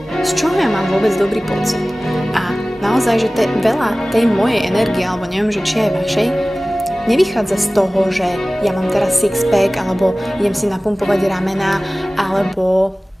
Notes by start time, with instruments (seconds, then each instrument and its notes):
Already playing: string section D#3
0.07 string section D#3 F#3 C#4 F4 F#4 C#5 F5
0.61 string section D#3 C#4 F4 F#4
1.41 string section D#2 B2 D#3 G#3 B3 F#4 A#4
1.98 string section D#3 G#3 B3 F#4
2.46 string section D#3 G#3 B3 F#4
2.77 string section C#3 F#3 B3 D#4 F#4 B4
3.33 string section C#3 B3 D#4 F#4
3.82 string section B2 D#3 A#3 C#4 A#4
3.86 string section D#4
4.68 string section B2 A#3 C#4 D#4
5.53 string section D#3 C#4 F4 F#4
5.73 vibraphone D#5
5.87 vibraphone C#5
6.06 string section D#3 C#4 F4 F#4
6.21 vibraphone C#5
6.55 vibraphone F5
6.86 string section D#3 G#3 B3 F#4
7.44 string section D#3 G#3 B3 F#4
7.91 string section D#3 G#3 B3 F#4
8.22 string section C#3 B3 D#4 F#4
8.47 vibraphone D#5
8.61 vibraphone C#5
8.79 string section C#3 B3 D#4 F#4
8.94 vibraphone C#5
9.29 string section B2 A#3 C#4 D#4, vibraphone A#4
9.98 vibraphone A#4
10.14 string section B2 A#3 C#4 D#4
10.99 string section D#3 C#4 F4 F#4
11.52 string section D#3 C#4 F4 F#4
12.32 string section D#3 G#3 B3 F#4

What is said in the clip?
z čoho ja mám vôbec dobrý pocit. A naozaj, že te, veľa tej mojej energie, alebo neviem, že či aj vašej, nevychádza z toho, že ja mám teraz six-pack, alebo idem si napumpovať ramena, alebo